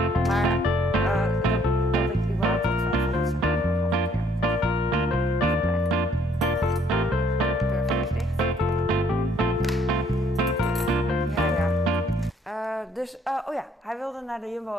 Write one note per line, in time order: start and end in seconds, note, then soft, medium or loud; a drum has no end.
0.00 0.12 F4 medium
0.00 0.16 A4 medium
0.15 0.57 E1 loud
0.15 0.62 C4 medium
0.15 0.66 F4 medium
0.44 0.55 A3 medium
0.44 0.56 C4 loud
0.44 0.56 F4 medium
0.65 0.90 F1 medium
0.65 0.93 A4 medium
0.65 0.95 D5 loud
0.94 1.12 G1 medium
0.94 1.05 A3 medium
0.94 1.05 C4 medium
0.94 1.06 F4 medium
0.94 1.61 A4 medium
0.94 1.66 C5 loud
1.14 1.40 A1 medium
1.14 muted clean electric guitar stroke soft
1.44 1.62 A#1 loud
1.44 1.55 A3 medium
1.44 1.55 C4 medium
1.44 1.56 F4 medium
1.64 2.06 C2 loud
1.64 2.11 F4 medium
1.64 2.10 A4 medium
1.94 2.05 A3 medium
1.94 2.05 C4 loud
1.94 2.05 F4 medium
2.15 2.57 A1 medium
2.43 2.54 A3 medium
2.43 2.55 C4 medium
2.43 2.55 F4 medium
2.43 2.63 A#4 medium
2.43 2.65 D5 medium
2.64 2.89 A#1 loud
2.64 3.11 F4 medium
2.64 3.10 A#4 loud
2.93 3.11 C2 medium
2.93 3.04 A#3 medium
2.93 3.04 D4 medium
2.93 3.05 F4 medium
3.13 3.39 D2 medium
3.13 3.28 F4 medium
3.13 3.27 C5 medium
3.13 muted clean electric guitar stroke soft
3.42 3.60 D#2 medium
3.42 3.54 A#3 medium
3.42 3.54 D4 medium
3.42 3.54 F4 medium
3.42 4.10 A#4 medium
3.42 4.09 D5 medium
3.64 4.06 F2 medium
3.92 4.03 A#3 medium
3.92 4.04 D4 medium
3.92 4.04 F4 medium
4.14 4.56 A1 medium
4.43 4.54 A#3 medium
4.43 4.54 D4 medium
4.43 4.54 F4 medium
4.43 4.61 A#4 medium
4.43 4.63 D5 medium
4.62 4.88 A#1 loud
4.62 5.10 F4 medium
4.62 5.13 A#4 loud
4.92 5.09 D2 medium
4.92 5.03 A#3 medium
4.92 5.03 D4 medium
4.92 5.04 F4 medium
5.11 5.38 C2 medium
5.11 5.41 F4 medium
5.11 5.39 C5 medium
5.11 muted clean electric guitar stroke soft
5.41 5.59 D#2 medium
5.41 5.53 A#3 medium
5.41 5.53 D4 loud
5.41 5.53 F4 loud
5.41 6.09 A#4 medium
5.41 6.07 D5 medium
5.63 6.05 F2 medium
5.91 6.02 A#3 medium
5.91 6.03 D4 medium
5.91 6.03 F4 medium
6.12 6.54 E1 medium
6.41 6.52 A#3 medium
6.41 6.52 D4 medium
6.41 6.53 F4 medium
6.41 6.61 A#4 medium
6.41 6.62 D5 medium
6.62 6.87 F1 loud
6.62 6.77 F4 medium
6.62 6.76 A4 loud
6.90 7.08 A1 medium
6.90 7.01 A3 medium
6.90 7.02 C4 medium
6.90 7.02 F4 loud
6.90 7.11 G4 medium
6.90 7.12 A#4 medium
7.11 7.54 C2 medium
7.11 7.40 A4 medium
7.11 7.42 C5 medium
7.11 muted clean electric guitar stroke soft
7.40 7.51 A3 medium
7.40 7.51 C4 medium
7.40 7.52 F4 medium
7.40 8.07 A#4 medium
7.40 8.06 D5 medium
7.61 8.03 C2 medium
7.90 8.01 A3 medium
7.90 8.01 C4 medium
7.90 8.02 F4 medium
8.11 8.53 E1 medium
8.39 8.50 A3 medium
8.39 8.51 C4 medium
8.39 8.51 F4 medium
8.39 8.50 A4 medium
8.39 8.48 C5 medium
8.59 8.85 F1 loud
8.59 9.07 F4 medium
8.59 9.11 A4 medium
8.89 9.07 G1 medium
8.89 9.00 A3 medium
8.89 9.01 C4 medium
8.89 9.01 F4 loud
9.09 9.35 A1 medium
9.09 9.24 C4 medium
9.09 9.23 G4 medium
9.09 muted clean electric guitar stroke soft
9.39 9.57 A#1 medium
9.39 9.50 A3 medium
9.39 9.50 C4 medium
9.39 9.51 F4 medium
9.39 10.36 F4 medium
9.39 10.35 A4 medium
9.60 10.02 C2 medium
9.89 10.00 A3 medium
9.89 10.00 C4 medium
9.89 10.00 F4 medium
10.09 10.51 C2 medium
10.39 10.49 A3 medium
10.39 10.50 C4 medium
10.39 10.50 F4 medium
10.39 10.58 A4 medium
10.39 10.60 C5 medium
10.59 10.84 A#1 loud
10.59 11.06 F4 medium
10.59 11.10 A#4 loud
10.88 11.05 C2 medium
10.88 10.99 A#3 medium
10.88 10.99 D4 medium
10.88 11.00 F4 loud
11.08 11.34 D2 medium
11.08 11.23 F4 medium
11.08 11.23 C5 medium
11.08 muted clean electric guitar stroke soft
11.37 11.55 D#2 medium
11.37 11.49 A#3 medium
11.37 11.49 D4 medium
11.37 11.49 F4 loud
11.37 12.05 A#4 medium
11.37 12.04 D5 loud
11.58 12.00 F2 medium
11.86 11.98 A#3 medium
11.86 11.98 D4 medium
11.86 11.98 F4 medium
12.08 12.30 A1 loud